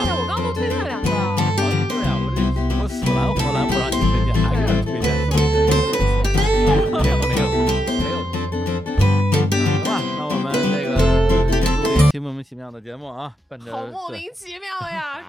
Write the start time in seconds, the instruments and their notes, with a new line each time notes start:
Already playing: steel-string acoustic guitar C5
0.04 upright bass F2, steel-string acoustic guitar F3 C4 D4 A4
0.37 steel-string acoustic guitar F3 C4 D4 A4
0.56 steel-string acoustic guitar C4 D4 A4
0.70 steel-string acoustic guitar F3 C4 D4 A4
0.89 steel-string acoustic guitar C4 D4 A4
1.03 upright bass G2, steel-string acoustic guitar D3 F3 B3 D4 G4 B4
1.37 steel-string acoustic guitar D3 F3 B3 D4 G4 A4
1.57 steel-string acoustic guitar B3 D4 G4
1.70 steel-string acoustic guitar D3 F3 B3 D4 G4
1.89 steel-string acoustic guitar B3 D4 G4 C5
2.03 upright bass C2, steel-string acoustic guitar C3 G3 B3 E4 G4
2.36 steel-string acoustic guitar C3 G3 B3 E4 G4
2.56 steel-string acoustic guitar B3 E4 G4
2.70 steel-string acoustic guitar C3 G3 B3 E4 G4
2.89 steel-string acoustic guitar B3 E4 G4
3.02 upright bass C2, steel-string acoustic guitar C3 G3 B3 E4 G4
3.06 steel-string acoustic guitar B4
3.35 upright bass C2, steel-string acoustic guitar C3 G3 B3 E4 G4
3.39 steel-string acoustic guitar A4
3.55 steel-string acoustic guitar B3 E4 G4
3.69 upright bass B1, steel-string acoustic guitar C3 G3 B3 E4 G4
3.88 steel-string acoustic guitar B3 E4 G4
3.92 steel-string acoustic guitar C5
4.01 upright bass A1, steel-string acoustic guitar E3 G3 C4 E4 A4
4.34 steel-string acoustic guitar E3 G3 C4 E4 A4
4.54 steel-string acoustic guitar C4 E4 A4
4.67 steel-string acoustic guitar E3 G3 C4 E4 A4
4.86 steel-string acoustic guitar C4 E4 A4
5.00 upright bass D2, steel-string acoustic guitar D3 A3 C4 F#4 A4 B4
5.31 steel-string acoustic guitar D3 A3 C4 F#4 G#4 A4
5.38 steel-string acoustic guitar A4
5.53 steel-string acoustic guitar C4 F#4 A4
5.67 steel-string acoustic guitar D3 A3 C4 F#4 A4
5.71 steel-string acoustic guitar C5
5.87 steel-string acoustic guitar C4 F#4 A4
5.93 steel-string acoustic guitar B4
5.99 upright bass G1, steel-string acoustic guitar D3 F3 B3 D4 G4
6.24 steel-string acoustic guitar G4
6.34 steel-string acoustic guitar D3 F3 B3 D4 G4 A4
6.53 steel-string acoustic guitar B3 D4 G4
6.67 steel-string acoustic guitar D3 F3 B3 D4 G4
6.86 steel-string acoustic guitar B3 D4 G4
6.99 upright bass C2, steel-string acoustic guitar C3 G3 B3 E4 G4
7.04 steel-string acoustic guitar B4
7.22 steel-string acoustic guitar B4
7.33 steel-string acoustic guitar C3 G3 B3 E4 G4 A4
7.52 steel-string acoustic guitar B3 E4 G4
7.66 steel-string acoustic guitar C3 G3 B3 E4 G4
7.86 steel-string acoustic guitar B3 E4 G4 C5
7.99 upright bass F2, steel-string acoustic guitar F3 C4 D4 A4
8.33 steel-string acoustic guitar F3 C4 D4 A4
8.52 steel-string acoustic guitar C4 D4 A4
8.66 steel-string acoustic guitar F3 C4 D4 A4
8.86 steel-string acoustic guitar C4 D4 A4
8.98 upright bass G2, steel-string acoustic guitar D3 F3 B3 D4 G4 B4
9.32 steel-string acoustic guitar D3 F3 B3 D4 G4 A4
9.52 steel-string acoustic guitar B3 D4 G4
9.65 steel-string acoustic guitar D3 F3 B3 D4 G4
9.83 steel-string acoustic guitar B3 D4 G4 C5
9.98 steel-string acoustic guitar C3 G3 B3 E4 G4
10.30 steel-string acoustic guitar C3 G3 B3 E4 G4
10.50 steel-string acoustic guitar B3 E4 G4
10.54 steel-string acoustic guitar B4
10.63 steel-string acoustic guitar C3 G3 B3 E4 G4
10.83 steel-string acoustic guitar B3 E4 G4
10.96 upright bass F1, steel-string acoustic guitar F3 C4 E4 A4
11.29 steel-string acoustic guitar F3 C4 E4 A4
11.48 steel-string acoustic guitar C4 E4 A4
11.52 steel-string acoustic guitar G4
11.61 steel-string acoustic guitar F3 C4 E4 A4
11.66 steel-string acoustic guitar A4
11.82 steel-string acoustic guitar C4 E4 A4 C5
11.95 upright bass D2, steel-string acoustic guitar D3 F3 C4 D4 A4 D5